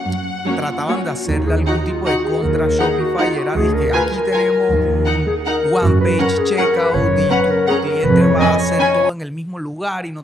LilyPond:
<<
  \new Staff \with { instrumentName = "Violin section" } { \time 3/4 \key fis \major \tempo 4 = 158 fis''2~ fis''8 r8 | \key ees \minor r4 bes''4 bes''4 | r4 bes''4 bes''4 | r4 bes''4 bes''4 |
r4 bes''4 bes''4 | r4 bes''4 bes''4 | r4 bes''4 bes''4 | r4 ces'''4 ces'''4 | }
  \new Staff \with { instrumentName = "Violin section" } { \time 3/4 \key fis \major r4 <cis' cis''>4 <cis' cis''>4 | \key ees \minor r4 ges''4 ges''4 | r4 ges''4 ges''4 | r4 aes''4 aes''4 |
r4 ges''4 ges''4 | r4 ges''4 ges''4 | r4 ges''4 ges''4 | r4 aes''4 aes''4 | }
  \new Staff \with { instrumentName = "Clarinet" } { \time 3/4 \key fis \major r4. eis'8 fis'4 | \key ees \minor ees'8 aes'8 ges'8 f'8 ges'8 aes'8 | bes'4 aes'8 ges'8 f'8 ges'8 | aes'8 bes'8 ces''8 bes'4.~ |
bes'4 r8 aes'8 bes'4 | ges'8 ces''8 bes'8 aes'8 bes'8 ces''8 | des''4 ces''8 bes'8 aes'8 bes'8 | ces''8 des''8 ees''8 des''4. | }
  \new Staff \with { instrumentName = "Viola section" } { \time 3/4 \key fis \major r4 <fis ais>4 <fis ais>4 | \key ees \minor r4 ees'4 ees'4 | r4 ees'4 ees'4 | r4 f'4 f'4 |
r4 ees'4 ees'4 | r4 des'4 des'4 | r4 des'4 des'4 | r4 des'4 des'4 | }
  \new Staff \with { instrumentName = "Cello section" } { \clef bass \time 3/4 \key fis \major fis,4 r2 | \key ees \minor ees,4 r2 | ees,4 r2 | d,4 r2 |
ees,4 r2 | ges,4 r2 | ges,4 r2 | f,4 r2 | }
  \new Staff \with { instrumentName = "Double bass section" } { \clef bass \time 3/4 \key fis \major r2. | \key ees \minor ees,4 r2 | ees,4 r2 | d,4 r2 |
ees,4 r2 | ges,,4 r2 | ges,,4 r2 | f,,4 r2 | }
>>